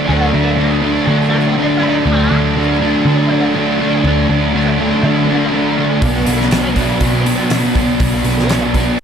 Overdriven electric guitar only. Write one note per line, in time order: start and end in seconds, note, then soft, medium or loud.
0.08 0.57 D3 medium
0.08 0.35 F#3 medium
0.08 0.34 A3 loud
0.08 0.33 D4 loud
0.33 0.59 F#3 medium
0.33 0.59 A3 medium
0.33 0.60 D4 medium
0.58 0.85 D3 medium
0.58 0.84 F#3 medium
0.58 0.83 A3 medium
0.58 0.82 D4 medium
0.83 1.07 D3 medium
0.83 1.08 F#3 medium
0.83 1.08 A3 medium
0.83 1.09 D4 medium
1.07 1.33 D3 medium
1.07 1.33 F#3 medium
1.07 1.32 A3 medium
1.07 1.31 D4 medium
1.32 1.56 D3 medium
1.32 1.56 F#3 medium
1.32 1.57 A3 medium
1.32 1.58 D4 medium
1.56 2.04 D3 medium
1.56 1.82 F#3 medium
1.56 1.81 A3 medium
1.56 1.80 D4 medium
1.80 2.05 F#3 medium
1.80 2.06 A3 medium
1.80 2.07 D4 medium
2.05 2.55 D3 loud
2.05 2.32 F#3 loud
2.05 2.30 A3 loud
2.05 2.29 D4 loud
2.30 2.56 F#3 medium
2.30 2.56 A3 medium
2.30 2.57 D4 medium
2.55 2.82 D3 medium
2.55 2.81 F#3 medium
2.55 2.80 A3 medium
2.55 2.79 D4 medium
2.80 3.04 D3 medium
2.80 3.05 F#3 medium
2.80 3.06 A3 medium
2.80 3.07 D4 medium
3.05 3.30 D3 medium
3.05 3.30 F#3 medium
3.05 3.30 A3 medium
3.05 3.29 D4 medium
3.29 3.54 D3 medium
3.29 3.55 F#3 medium
3.29 3.56 A3 medium
3.29 3.57 D4 medium
3.55 4.03 D3 medium
3.55 3.81 F#3 medium
3.55 3.80 A3 medium
3.55 3.78 D4 medium
3.79 4.04 F#3 medium
3.79 4.06 A3 medium
3.79 4.06 D4 medium
4.04 4.53 D3 medium
4.04 4.31 F#3 medium
4.04 4.30 A3 loud
4.04 4.29 D4 loud
4.29 4.54 F#3 medium
4.29 4.55 A3 medium
4.29 4.56 D4 medium
4.54 4.80 D3 medium
4.54 4.79 F#3 medium
4.54 4.79 A3 medium
4.54 4.78 D4 medium
4.79 5.01 D3 medium
4.79 5.03 F#3 medium
4.79 5.04 A3 medium
4.79 5.04 D4 medium
5.03 5.29 D3 medium
5.03 5.29 F#3 medium
5.03 5.28 A3 medium
5.03 5.27 D4 medium
5.28 5.51 D3 medium
5.28 5.53 F#3 medium
5.28 5.54 A3 medium
5.28 5.54 D4 medium
5.53 6.00 D3 medium
5.53 5.79 F#3 medium
5.53 5.78 A3 medium
5.53 5.77 D4 medium
5.77 6.02 F#3 medium
5.77 6.03 A3 medium
5.77 6.04 D4 medium
6.02 6.50 B2 medium
6.02 6.28 F#3 medium
6.02 6.28 B3 loud
6.02 6.26 D4 medium
6.27 6.51 F#3 medium
6.27 6.52 B3 medium
6.27 6.53 D4 medium
6.51 6.77 B2 medium
6.51 6.77 F#3 medium
6.51 6.76 B3 medium
6.51 6.75 D4 medium
6.76 6.99 B2 medium
6.76 7.00 F#3 medium
6.76 7.01 B3 medium
6.76 7.02 D4 loud
7.01 7.26 B2 medium
7.01 7.25 F#3 medium
7.01 7.25 B3 medium
7.01 7.25 D4 medium
7.25 7.49 B2 medium
7.25 7.49 F#3 medium
7.25 7.51 B3 medium
7.25 7.52 D4 medium
7.50 7.99 B2 medium
7.50 7.76 F#3 medium
7.50 7.76 B3 medium
7.50 7.74 D4 medium
7.75 7.99 F#3 medium
7.75 8.01 B3 medium
7.75 8.01 D4 medium
8.00 8.48 B2 medium
8.00 8.26 F#3 loud
8.00 8.25 B3 loud
8.00 8.24 D4 loud
8.25 8.49 F#3 medium
8.25 8.51 B3 medium
8.25 8.51 D4 medium
8.49 8.75 B2 medium
8.49 8.75 F#3 medium
8.49 8.75 B3 medium
8.49 8.74 D4 medium
8.74 8.98 B2 medium
8.74 8.99 F#3 medium
8.74 9.00 B3 medium
8.74 9.00 D4 medium